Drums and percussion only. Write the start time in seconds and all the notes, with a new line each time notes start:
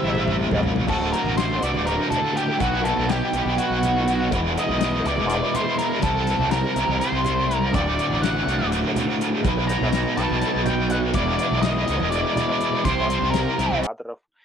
0.15 mid tom
0.28 mid tom, low conga
0.39 high conga
0.51 floor tom, high conga
0.63 floor tom, low conga
0.76 floor tom, low conga
0.87 kick, crash, high conga, low conga
1.14 closed hi-hat
1.26 low conga
1.38 snare, closed hi-hat
1.63 closed hi-hat
1.75 high conga
1.87 closed hi-hat
2.11 closed hi-hat, low conga
2.37 closed hi-hat
2.60 kick, closed hi-hat, high conga, low conga
2.85 closed hi-hat
2.97 low conga
3.09 snare, closed hi-hat
3.33 closed hi-hat
3.46 high conga
3.58 closed hi-hat
3.83 closed hi-hat, low conga
4.08 snare, closed hi-hat
4.32 kick, closed hi-hat, high conga, low conga
4.57 closed hi-hat, low conga
4.69 low conga
4.81 snare, closed hi-hat
5.06 snare, closed hi-hat
5.18 high conga
5.30 closed hi-hat
5.55 closed hi-hat, low conga
5.79 snare, closed hi-hat
6.02 kick, closed hi-hat, high conga
6.15 low conga
6.27 snare, closed hi-hat, low conga
6.39 low conga
6.51 snare, closed hi-hat
6.76 closed hi-hat
6.88 high conga
7.01 closed hi-hat
7.25 closed hi-hat, low conga
7.37 low conga
7.51 closed hi-hat
7.74 kick, closed hi-hat, high conga, low conga
7.99 closed hi-hat
8.10 low conga
8.23 snare, closed hi-hat
8.49 closed hi-hat
8.59 high conga
8.72 closed hi-hat
8.96 closed hi-hat, low conga
9.21 closed hi-hat
9.45 kick, closed hi-hat, high conga, low conga
9.69 closed hi-hat
9.82 low conga
9.93 snare, closed hi-hat
10.17 snare, closed hi-hat
10.30 high conga
10.42 closed hi-hat
10.66 closed hi-hat, low conga
10.90 closed hi-hat
11.14 kick, closed hi-hat, high conga, low conga
11.39 closed hi-hat
11.51 low conga
11.63 snare, closed hi-hat
11.88 closed hi-hat
12.00 high conga
12.12 closed hi-hat
12.36 snare, closed hi-hat, low conga
12.61 closed hi-hat
12.85 kick, closed hi-hat, high conga, low conga
13.10 closed hi-hat
13.22 low conga
13.34 snare, closed hi-hat
13.47 low conga
13.59 closed hi-hat
13.70 high conga
13.83 closed hi-hat, low conga